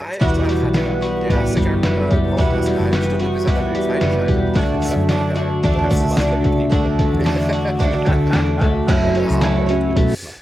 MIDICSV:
0, 0, Header, 1, 5, 480
1, 0, Start_track
1, 0, Tempo, 541516
1, 186, Time_signature, 4, 2, 24, 8
1, 8998, End_track
2, 0, Start_track
2, 0, Title_t, "Twelve-string acoustic guitar"
2, 0, Program_c, 0, 25
2, 174, Note_on_c, 0, 52, 74
2, 185, Note_on_c, 0, 55, 73
2, 188, Note_on_c, 0, 59, 80
2, 193, Note_on_c, 0, 66, 88
2, 651, Note_off_c, 0, 52, 0
2, 655, Note_off_c, 0, 55, 0
2, 662, Note_on_c, 0, 52, 48
2, 666, Note_on_c, 0, 55, 55
2, 669, Note_off_c, 0, 59, 0
2, 682, Note_on_c, 0, 59, 54
2, 685, Note_off_c, 0, 66, 0
2, 689, Note_on_c, 0, 66, 62
2, 885, Note_off_c, 0, 66, 0
2, 895, Note_on_c, 0, 66, 53
2, 899, Note_off_c, 0, 59, 0
2, 906, Note_off_c, 0, 52, 0
2, 908, Note_off_c, 0, 55, 0
2, 909, Note_on_c, 0, 59, 44
2, 922, Note_on_c, 0, 55, 41
2, 1143, Note_off_c, 0, 66, 0
2, 1145, Note_off_c, 0, 55, 0
2, 1150, Note_off_c, 0, 59, 0
2, 1150, Note_on_c, 0, 52, 70
2, 1156, Note_on_c, 0, 55, 71
2, 1162, Note_on_c, 0, 59, 67
2, 1167, Note_on_c, 0, 66, 83
2, 1611, Note_off_c, 0, 52, 0
2, 1621, Note_on_c, 0, 52, 63
2, 1629, Note_off_c, 0, 55, 0
2, 1632, Note_off_c, 0, 59, 0
2, 1639, Note_on_c, 0, 55, 61
2, 1643, Note_on_c, 0, 59, 56
2, 1646, Note_off_c, 0, 66, 0
2, 1650, Note_on_c, 0, 66, 54
2, 2091, Note_off_c, 0, 52, 0
2, 2102, Note_on_c, 0, 52, 77
2, 2103, Note_off_c, 0, 55, 0
2, 2113, Note_off_c, 0, 59, 0
2, 2113, Note_on_c, 0, 55, 77
2, 2124, Note_off_c, 0, 66, 0
2, 2124, Note_on_c, 0, 59, 80
2, 2128, Note_on_c, 0, 66, 83
2, 2573, Note_off_c, 0, 52, 0
2, 2582, Note_off_c, 0, 55, 0
2, 2584, Note_on_c, 0, 52, 57
2, 2593, Note_on_c, 0, 55, 58
2, 2595, Note_off_c, 0, 59, 0
2, 2605, Note_on_c, 0, 59, 62
2, 2611, Note_off_c, 0, 66, 0
2, 2615, Note_on_c, 0, 66, 64
2, 2817, Note_off_c, 0, 66, 0
2, 2828, Note_on_c, 0, 66, 48
2, 2829, Note_off_c, 0, 52, 0
2, 2830, Note_off_c, 0, 59, 0
2, 2834, Note_off_c, 0, 55, 0
2, 2840, Note_on_c, 0, 59, 49
2, 2856, Note_on_c, 0, 55, 41
2, 3071, Note_off_c, 0, 55, 0
2, 3071, Note_off_c, 0, 66, 0
2, 3074, Note_on_c, 0, 52, 77
2, 3077, Note_off_c, 0, 59, 0
2, 3082, Note_on_c, 0, 55, 76
2, 3089, Note_on_c, 0, 59, 80
2, 3092, Note_on_c, 0, 66, 76
2, 3532, Note_off_c, 0, 52, 0
2, 3542, Note_on_c, 0, 52, 63
2, 3544, Note_off_c, 0, 55, 0
2, 3553, Note_off_c, 0, 59, 0
2, 3555, Note_on_c, 0, 55, 62
2, 3564, Note_on_c, 0, 59, 59
2, 3568, Note_off_c, 0, 66, 0
2, 3572, Note_on_c, 0, 66, 63
2, 4018, Note_off_c, 0, 52, 0
2, 4021, Note_on_c, 0, 50, 69
2, 4022, Note_off_c, 0, 55, 0
2, 4026, Note_on_c, 0, 57, 68
2, 4033, Note_off_c, 0, 59, 0
2, 4037, Note_on_c, 0, 62, 77
2, 4041, Note_off_c, 0, 66, 0
2, 4045, Note_on_c, 0, 66, 83
2, 4496, Note_off_c, 0, 50, 0
2, 4507, Note_on_c, 0, 50, 62
2, 4513, Note_off_c, 0, 57, 0
2, 4517, Note_off_c, 0, 62, 0
2, 4517, Note_on_c, 0, 57, 62
2, 4526, Note_on_c, 0, 62, 65
2, 4527, Note_off_c, 0, 66, 0
2, 4530, Note_on_c, 0, 66, 61
2, 4729, Note_off_c, 0, 66, 0
2, 4739, Note_on_c, 0, 66, 58
2, 4745, Note_off_c, 0, 62, 0
2, 4752, Note_off_c, 0, 50, 0
2, 4756, Note_on_c, 0, 62, 48
2, 4757, Note_off_c, 0, 57, 0
2, 4771, Note_on_c, 0, 57, 43
2, 4988, Note_off_c, 0, 66, 0
2, 4989, Note_on_c, 0, 50, 68
2, 4990, Note_off_c, 0, 57, 0
2, 4996, Note_off_c, 0, 62, 0
2, 5001, Note_on_c, 0, 57, 73
2, 5008, Note_on_c, 0, 62, 86
2, 5010, Note_on_c, 0, 66, 80
2, 5443, Note_off_c, 0, 50, 0
2, 5453, Note_on_c, 0, 50, 60
2, 5462, Note_off_c, 0, 57, 0
2, 5462, Note_off_c, 0, 62, 0
2, 5466, Note_on_c, 0, 57, 63
2, 5473, Note_on_c, 0, 62, 66
2, 5481, Note_off_c, 0, 66, 0
2, 5484, Note_on_c, 0, 66, 65
2, 5923, Note_off_c, 0, 50, 0
2, 5934, Note_on_c, 0, 50, 66
2, 5940, Note_off_c, 0, 57, 0
2, 5940, Note_off_c, 0, 62, 0
2, 5943, Note_on_c, 0, 57, 82
2, 5951, Note_on_c, 0, 62, 81
2, 5953, Note_off_c, 0, 66, 0
2, 5957, Note_on_c, 0, 66, 89
2, 6407, Note_off_c, 0, 50, 0
2, 6418, Note_on_c, 0, 50, 56
2, 6424, Note_off_c, 0, 62, 0
2, 6428, Note_off_c, 0, 57, 0
2, 6432, Note_on_c, 0, 57, 60
2, 6435, Note_on_c, 0, 62, 60
2, 6444, Note_off_c, 0, 66, 0
2, 6447, Note_on_c, 0, 66, 61
2, 6639, Note_off_c, 0, 66, 0
2, 6650, Note_on_c, 0, 66, 54
2, 6657, Note_off_c, 0, 62, 0
2, 6667, Note_off_c, 0, 50, 0
2, 6667, Note_on_c, 0, 62, 50
2, 6671, Note_off_c, 0, 57, 0
2, 6681, Note_on_c, 0, 57, 41
2, 6895, Note_off_c, 0, 57, 0
2, 6902, Note_off_c, 0, 66, 0
2, 6902, Note_on_c, 0, 50, 73
2, 6905, Note_off_c, 0, 62, 0
2, 6906, Note_on_c, 0, 57, 77
2, 6915, Note_on_c, 0, 62, 81
2, 6919, Note_on_c, 0, 66, 91
2, 7368, Note_off_c, 0, 50, 0
2, 7379, Note_on_c, 0, 50, 57
2, 7389, Note_off_c, 0, 57, 0
2, 7390, Note_off_c, 0, 62, 0
2, 7392, Note_on_c, 0, 57, 60
2, 7401, Note_on_c, 0, 62, 65
2, 7406, Note_off_c, 0, 66, 0
2, 7410, Note_on_c, 0, 66, 67
2, 7605, Note_off_c, 0, 66, 0
2, 7616, Note_on_c, 0, 66, 45
2, 7619, Note_off_c, 0, 62, 0
2, 7626, Note_off_c, 0, 50, 0
2, 7629, Note_on_c, 0, 62, 40
2, 7633, Note_off_c, 0, 57, 0
2, 7646, Note_on_c, 0, 57, 40
2, 7862, Note_off_c, 0, 57, 0
2, 7864, Note_off_c, 0, 66, 0
2, 7869, Note_on_c, 0, 54, 80
2, 7871, Note_off_c, 0, 62, 0
2, 7872, Note_on_c, 0, 57, 81
2, 7876, Note_on_c, 0, 64, 88
2, 7884, Note_on_c, 0, 73, 90
2, 7885, Note_on_c, 0, 66, 91
2, 8092, Note_off_c, 0, 73, 0
2, 8103, Note_off_c, 0, 66, 0
2, 8103, Note_on_c, 0, 73, 57
2, 8110, Note_off_c, 0, 54, 0
2, 8112, Note_off_c, 0, 57, 0
2, 8113, Note_off_c, 0, 64, 0
2, 8113, Note_on_c, 0, 66, 50
2, 8131, Note_on_c, 0, 64, 44
2, 8332, Note_off_c, 0, 64, 0
2, 8334, Note_on_c, 0, 57, 59
2, 8342, Note_on_c, 0, 64, 68
2, 8345, Note_off_c, 0, 66, 0
2, 8346, Note_off_c, 0, 73, 0
2, 8355, Note_on_c, 0, 66, 64
2, 8361, Note_on_c, 0, 73, 74
2, 8556, Note_off_c, 0, 73, 0
2, 8567, Note_on_c, 0, 73, 58
2, 8572, Note_off_c, 0, 66, 0
2, 8582, Note_off_c, 0, 57, 0
2, 8583, Note_on_c, 0, 66, 48
2, 8586, Note_off_c, 0, 64, 0
2, 8599, Note_on_c, 0, 64, 47
2, 8998, Note_off_c, 0, 64, 0
2, 8998, Note_off_c, 0, 66, 0
2, 8998, Note_off_c, 0, 73, 0
2, 8998, End_track
3, 0, Start_track
3, 0, Title_t, "Clean electric guitar"
3, 0, Program_c, 1, 27
3, 429, Note_on_c, 1, 55, 53
3, 1382, Note_off_c, 1, 55, 0
3, 1393, Note_on_c, 1, 55, 47
3, 1869, Note_off_c, 1, 55, 0
3, 1880, Note_on_c, 1, 55, 51
3, 2355, Note_off_c, 1, 55, 0
3, 2365, Note_on_c, 1, 55, 52
3, 3317, Note_off_c, 1, 55, 0
3, 3327, Note_on_c, 1, 55, 51
3, 3795, Note_off_c, 1, 55, 0
3, 3805, Note_on_c, 1, 55, 52
3, 4089, Note_off_c, 1, 55, 0
3, 4284, Note_on_c, 1, 57, 57
3, 5242, Note_off_c, 1, 57, 0
3, 5246, Note_on_c, 1, 57, 48
3, 5720, Note_off_c, 1, 57, 0
3, 5724, Note_on_c, 1, 57, 50
3, 6204, Note_off_c, 1, 57, 0
3, 6208, Note_on_c, 1, 57, 56
3, 7161, Note_off_c, 1, 57, 0
3, 7164, Note_on_c, 1, 57, 47
3, 7644, Note_off_c, 1, 57, 0
3, 7891, Note_on_c, 1, 42, 81
3, 8126, Note_on_c, 1, 61, 60
3, 8598, Note_off_c, 1, 61, 0
3, 8602, Note_on_c, 1, 61, 64
3, 8838, Note_on_c, 1, 57, 62
3, 8998, Note_off_c, 1, 42, 0
3, 8998, Note_off_c, 1, 57, 0
3, 8998, Note_off_c, 1, 61, 0
3, 8998, End_track
4, 0, Start_track
4, 0, Title_t, "Picked electric bass"
4, 0, Program_c, 2, 34
4, 194, Note_on_c, 2, 28, 90
4, 557, Note_off_c, 2, 28, 0
4, 557, Note_on_c, 2, 35, 79
4, 1125, Note_off_c, 2, 35, 0
4, 1150, Note_on_c, 2, 33, 78
4, 1355, Note_off_c, 2, 33, 0
4, 1391, Note_on_c, 2, 31, 69
4, 1595, Note_off_c, 2, 31, 0
4, 1630, Note_on_c, 2, 30, 82
4, 1835, Note_off_c, 2, 30, 0
4, 1877, Note_on_c, 2, 30, 73
4, 2079, Note_off_c, 2, 30, 0
4, 2114, Note_on_c, 2, 28, 83
4, 2420, Note_off_c, 2, 28, 0
4, 2479, Note_on_c, 2, 30, 64
4, 3313, Note_off_c, 2, 30, 0
4, 3313, Note_on_c, 2, 28, 68
4, 3518, Note_off_c, 2, 28, 0
4, 3560, Note_on_c, 2, 30, 83
4, 3762, Note_off_c, 2, 30, 0
4, 3799, Note_on_c, 2, 28, 71
4, 4002, Note_off_c, 2, 28, 0
4, 4043, Note_on_c, 2, 38, 73
4, 4346, Note_off_c, 2, 38, 0
4, 4399, Note_on_c, 2, 42, 76
4, 4968, Note_off_c, 2, 42, 0
4, 4999, Note_on_c, 2, 40, 75
4, 5202, Note_off_c, 2, 40, 0
4, 5242, Note_on_c, 2, 38, 82
4, 5444, Note_off_c, 2, 38, 0
4, 5478, Note_on_c, 2, 37, 84
4, 5681, Note_off_c, 2, 37, 0
4, 5716, Note_on_c, 2, 37, 66
4, 5920, Note_off_c, 2, 37, 0
4, 5961, Note_on_c, 2, 38, 75
4, 6265, Note_off_c, 2, 38, 0
4, 6320, Note_on_c, 2, 40, 75
4, 7121, Note_off_c, 2, 40, 0
4, 7155, Note_on_c, 2, 38, 73
4, 7359, Note_off_c, 2, 38, 0
4, 7401, Note_on_c, 2, 40, 92
4, 7602, Note_off_c, 2, 40, 0
4, 7634, Note_on_c, 2, 38, 68
4, 7837, Note_off_c, 2, 38, 0
4, 7879, Note_on_c, 2, 30, 87
4, 8181, Note_off_c, 2, 30, 0
4, 8246, Note_on_c, 2, 37, 87
4, 8806, Note_off_c, 2, 37, 0
4, 8830, Note_on_c, 2, 35, 82
4, 8998, Note_off_c, 2, 35, 0
4, 8998, End_track
5, 0, Start_track
5, 0, Title_t, "Drums"
5, 188, Note_on_c, 9, 36, 105
5, 193, Note_on_c, 9, 42, 91
5, 277, Note_off_c, 9, 36, 0
5, 281, Note_off_c, 9, 42, 0
5, 433, Note_on_c, 9, 38, 28
5, 434, Note_on_c, 9, 42, 73
5, 522, Note_off_c, 9, 38, 0
5, 523, Note_off_c, 9, 42, 0
5, 659, Note_on_c, 9, 38, 98
5, 661, Note_on_c, 9, 42, 81
5, 748, Note_off_c, 9, 38, 0
5, 750, Note_off_c, 9, 42, 0
5, 907, Note_on_c, 9, 42, 62
5, 996, Note_off_c, 9, 42, 0
5, 1150, Note_on_c, 9, 36, 79
5, 1156, Note_on_c, 9, 42, 81
5, 1239, Note_off_c, 9, 36, 0
5, 1244, Note_off_c, 9, 42, 0
5, 1389, Note_on_c, 9, 42, 68
5, 1392, Note_on_c, 9, 36, 71
5, 1478, Note_off_c, 9, 42, 0
5, 1481, Note_off_c, 9, 36, 0
5, 1624, Note_on_c, 9, 38, 107
5, 1626, Note_on_c, 9, 42, 88
5, 1713, Note_off_c, 9, 38, 0
5, 1714, Note_off_c, 9, 42, 0
5, 1866, Note_on_c, 9, 42, 54
5, 1873, Note_on_c, 9, 36, 75
5, 1955, Note_off_c, 9, 42, 0
5, 1962, Note_off_c, 9, 36, 0
5, 2112, Note_on_c, 9, 42, 88
5, 2113, Note_on_c, 9, 36, 98
5, 2201, Note_off_c, 9, 42, 0
5, 2202, Note_off_c, 9, 36, 0
5, 2356, Note_on_c, 9, 38, 29
5, 2357, Note_on_c, 9, 42, 65
5, 2445, Note_off_c, 9, 38, 0
5, 2446, Note_off_c, 9, 42, 0
5, 2595, Note_on_c, 9, 38, 91
5, 2597, Note_on_c, 9, 42, 82
5, 2683, Note_off_c, 9, 38, 0
5, 2686, Note_off_c, 9, 42, 0
5, 2832, Note_on_c, 9, 42, 67
5, 2920, Note_off_c, 9, 42, 0
5, 3077, Note_on_c, 9, 36, 89
5, 3081, Note_on_c, 9, 42, 81
5, 3166, Note_off_c, 9, 36, 0
5, 3169, Note_off_c, 9, 42, 0
5, 3322, Note_on_c, 9, 42, 64
5, 3410, Note_off_c, 9, 42, 0
5, 3556, Note_on_c, 9, 38, 111
5, 3557, Note_on_c, 9, 42, 83
5, 3644, Note_off_c, 9, 38, 0
5, 3645, Note_off_c, 9, 42, 0
5, 3795, Note_on_c, 9, 42, 59
5, 3800, Note_on_c, 9, 36, 71
5, 3884, Note_off_c, 9, 42, 0
5, 3889, Note_off_c, 9, 36, 0
5, 4037, Note_on_c, 9, 42, 85
5, 4039, Note_on_c, 9, 36, 107
5, 4126, Note_off_c, 9, 42, 0
5, 4128, Note_off_c, 9, 36, 0
5, 4272, Note_on_c, 9, 38, 28
5, 4273, Note_on_c, 9, 42, 70
5, 4360, Note_off_c, 9, 38, 0
5, 4362, Note_off_c, 9, 42, 0
5, 4511, Note_on_c, 9, 38, 93
5, 4513, Note_on_c, 9, 42, 85
5, 4600, Note_off_c, 9, 38, 0
5, 4602, Note_off_c, 9, 42, 0
5, 4748, Note_on_c, 9, 42, 72
5, 4837, Note_off_c, 9, 42, 0
5, 4996, Note_on_c, 9, 42, 76
5, 4997, Note_on_c, 9, 36, 87
5, 5084, Note_off_c, 9, 42, 0
5, 5086, Note_off_c, 9, 36, 0
5, 5237, Note_on_c, 9, 42, 66
5, 5240, Note_on_c, 9, 36, 82
5, 5325, Note_off_c, 9, 42, 0
5, 5329, Note_off_c, 9, 36, 0
5, 5470, Note_on_c, 9, 38, 107
5, 5471, Note_on_c, 9, 42, 89
5, 5558, Note_off_c, 9, 38, 0
5, 5560, Note_off_c, 9, 42, 0
5, 5710, Note_on_c, 9, 42, 61
5, 5717, Note_on_c, 9, 36, 70
5, 5799, Note_off_c, 9, 42, 0
5, 5805, Note_off_c, 9, 36, 0
5, 5955, Note_on_c, 9, 42, 81
5, 5956, Note_on_c, 9, 36, 109
5, 6044, Note_off_c, 9, 42, 0
5, 6045, Note_off_c, 9, 36, 0
5, 6193, Note_on_c, 9, 38, 26
5, 6194, Note_on_c, 9, 42, 65
5, 6198, Note_on_c, 9, 36, 77
5, 6282, Note_off_c, 9, 38, 0
5, 6283, Note_off_c, 9, 42, 0
5, 6286, Note_off_c, 9, 36, 0
5, 6435, Note_on_c, 9, 38, 94
5, 6438, Note_on_c, 9, 42, 86
5, 6524, Note_off_c, 9, 38, 0
5, 6526, Note_off_c, 9, 42, 0
5, 6671, Note_on_c, 9, 42, 72
5, 6760, Note_off_c, 9, 42, 0
5, 6914, Note_on_c, 9, 36, 79
5, 6914, Note_on_c, 9, 42, 74
5, 7002, Note_off_c, 9, 42, 0
5, 7003, Note_off_c, 9, 36, 0
5, 7148, Note_on_c, 9, 42, 65
5, 7154, Note_on_c, 9, 36, 83
5, 7236, Note_off_c, 9, 42, 0
5, 7243, Note_off_c, 9, 36, 0
5, 7386, Note_on_c, 9, 38, 108
5, 7387, Note_on_c, 9, 42, 76
5, 7474, Note_off_c, 9, 38, 0
5, 7476, Note_off_c, 9, 42, 0
5, 7634, Note_on_c, 9, 36, 79
5, 7635, Note_on_c, 9, 42, 62
5, 7723, Note_off_c, 9, 36, 0
5, 7723, Note_off_c, 9, 42, 0
5, 7874, Note_on_c, 9, 36, 126
5, 7875, Note_on_c, 9, 42, 105
5, 7875, Note_on_c, 9, 49, 103
5, 7963, Note_off_c, 9, 36, 0
5, 7963, Note_off_c, 9, 49, 0
5, 7964, Note_off_c, 9, 42, 0
5, 8109, Note_on_c, 9, 42, 70
5, 8198, Note_off_c, 9, 42, 0
5, 8345, Note_on_c, 9, 38, 106
5, 8347, Note_on_c, 9, 42, 99
5, 8434, Note_off_c, 9, 38, 0
5, 8436, Note_off_c, 9, 42, 0
5, 8588, Note_on_c, 9, 42, 84
5, 8676, Note_off_c, 9, 42, 0
5, 8829, Note_on_c, 9, 36, 95
5, 8835, Note_on_c, 9, 42, 97
5, 8918, Note_off_c, 9, 36, 0
5, 8923, Note_off_c, 9, 42, 0
5, 8998, End_track
0, 0, End_of_file